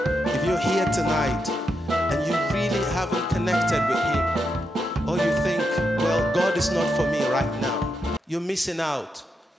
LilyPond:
<<
  \new Staff \with { instrumentName = "Clarinet" } { \time 4/4 \tempo 4 = 147 c''8 d''8 f''2~ f''8 r8 | r8 e''8 d''8 e''8 d''8 c''8 r4 | r8 f''8 e''8 f''8 e''8 d''8 r4 | r8 d''4 c''4 d''4 c''8 |
d''2. r4 | }
  \new Staff \with { instrumentName = "Hammered dulcimer" } { \time 4/4 r8 <d' f'>16 <a d' f'>16 r8 <d' f'>16 <a d' f'>16 r8 <d' f'>16 <a d' f'>16 r8 <a d' f'>16 r16 | r8 <b e'>16 <gis b e'>16 r8 <b e'>16 <gis b e'>16 r8 <b e'>16 <gis b e'>16 r8 <gis b e'>16 r16 | r8 <c' e'>16 <a c' e'>16 r8 <c' e'>16 <a c' e'>16 r8 <c' e'>16 <a c' e'>16 r8 <a c' e'>16 r16 | r8 <d' f'>16 <a d' f'>16 r8 <d' f'>16 <a d' f'>16 r8 <d' f'>16 <a d' f'>16 r8 <a d' f'>16 r16 |
r8 <d' f'>16 <a d' f'>16 r8 <d' f'>16 <a d' f'>16 r8 <d' f'>16 <a d' f'>16 r8 <a d' f'>16 r16 | }
  \new Staff \with { instrumentName = "Upright bass" } { \clef bass \time 4/4 d,2 a,,2 | e,2 b,,2 | a,,2 e,2 | d,2 a,,2 |
d,2 a,,4 c,8 d,8 | }
  \new DrumStaff \with { instrumentName = "Drums" } \drummode { \time 4/4 bd8 sn8 bd8 sn8 bd8 sn8 bd16 sn16 sn8 | bd8 sn8 bd8 sn8 bd16 sn16 sn16 sn16 bd8 sn8 | bd8 sn8 bd8 sn8 bd16 sn16 sn8 bd8 sn8 | bd8 sn8 bd8 sn8 bd8 sn8 bd8 sn8 |
bd8 sn8 bd8 sn8 bd16 sn16 sn8 bd16 sn16 sn16 sn16 | }
>>